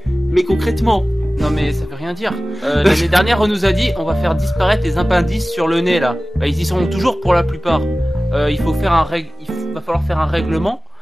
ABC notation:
X:1
M:4/4
L:1/16
Q:"Swing 16ths" 1/4=67
K:Cdor
V:1 name="Vibraphone"
F2 G6 z8 | d4 B4 B3 A3 G2 | B2 c6 z8 |]
V:2 name="Clean electric guitar"
z2 [B,EG]2 z2 [B,EG]2 z2 [A,C^F]2 z2 [A,CF]2 | z2 [A,DF]2 z2 [A,DF]2 z2 [B,DG]2 z2 [B,DG]2 | z2 [B,EG]2 z2 [B,EG]2 z2 [A,C^F]2 z2 [A,CF]2 |]
V:3 name="Fingered electric bass" clef=bass
C,, z D,, C,, B,,,2 B,,,2 z4 D,,3 z | B,,, z D,, C,, B,,,2 B,,,2 z4 E,,3 z | C,, z D,, C,, B,,,2 B,,,2 z4 D,,3 z |]